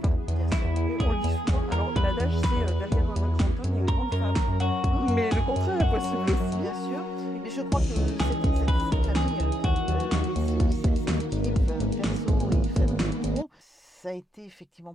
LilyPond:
<<
  \new Staff \with { instrumentName = "Clean electric guitar" } { \time 4/4 \key fis \mixolydian \tempo 4 = 125 r4 e'4 gis'4. ais'8 | b'4 b'2 r4 | ais'8 ais'4 fis'4. gis'4 | fis'2.~ fis'8 r8 |
r4 gis'4 b'8 ais'8 gis'4 | fis'4. r2 r8 | r1 | }
  \new Staff \with { instrumentName = "String machine" } { \time 4/4 \key fis \mixolydian << { <e gis'>1~ | <e gis'>2.~ <e gis'>8 <fis ais'>8~ | <fis ais'>1~ | <fis ais'>1 |
<e dis'>1 | <dis fis'>2.~ <dis fis'>8 <gis b>8~ | <gis b>1 | } \\ { b1~ | b2.~ b8 cis'8~ | cis'1~ | cis'1 |
cis'1 | ais1~ | ais1 | } >> }
  \new Staff \with { instrumentName = "Handpan" } { \clef bass \time 4/4 \key fis \mixolydian r1 | r1 | r1 | r1 |
e8 gis8 e8 cis'8 e8 dis'8 e8 e'8 | dis8 fis8 dis8 ais8 dis8 dis'8 dis8 dis'8 | dis8 gis8 dis8 ais8 dis8 b8 dis8 dis'8 | }
  \new Staff \with { instrumentName = "Analog synth bass" } { \clef bass \time 4/4 \key fis \mixolydian e,16 r16 e,16 e,16 r16 e,16 e,16 r16 e,16 r16 e,16 r16 e,16 r16 e,16 r16 | e,16 r16 e,16 e,16 r16 e,16 e,16 r16 e,16 r16 e,16 e,16 e,16 r16 fis,8~ | fis,16 r16 fis,16 fis,16 r16 fis,16 fis,16 r16 fis,16 r16 fis,16 r16 fis,16 r16 fis,16 r16 | fis,16 r16 fis,16 fis,16 r16 fis,16 fis,16 r2 r16 |
cis,16 r16 cis,16 r16 cis,16 r16 cis,16 cis,16 cis,16 r16 cis,16 cis,16 cis,16 r16 cis,16 r16 | dis,16 r16 dis,16 r16 dis,16 r16 dis,16 dis,16 dis,16 r16 dis,16 r16 dis,16 r16 gis,,8~ | gis,,16 r16 gis,,16 r16 gis,,16 r16 gis,,16 gis,,16 gis,,16 r16 gis,,16 gis,,16 gis,,16 r16 gis,,16 r16 | }
  \new DrumStaff \with { instrumentName = "Drums" } \drummode { \time 4/4 <hh bd>8 hh8 <hh bd sn>8 hh8 <hh bd>8 hh8 <hh bd sn>8 hh8 | <hh bd>8 hh8 <hh bd sn>8 hh8 <hh bd>8 hh8 <hh bd sn>8 hh8 | <hh bd>8 hh8 <hh bd sn>8 hh8 <hh bd>8 hh8 <hh bd sn>8 hh8 | <hh bd>8 hh8 <hh bd sn>8 hh8 r4 r4 |
<cymc hh bd>16 hh16 hh16 hh16 <hh sn>16 hh16 <hh bd>16 hh16 <hh bd>16 hh16 <hh bd>16 hh16 <hh sn>16 hh16 hh16 hh16 | <hh bd>16 hh16 hh16 hh16 <hh sn>16 hh16 hh16 hh16 <hh bd>16 hh16 <hh bd>16 hh16 <hh sn>16 hh16 hh16 hh16 | <hh bd>16 hh16 hh16 hh16 <hh sn>16 hh16 <hh bd>16 hh16 <hh bd>16 hh16 <hh bd>16 hh16 <hh sn>16 hh16 hh16 hh16 | }
>>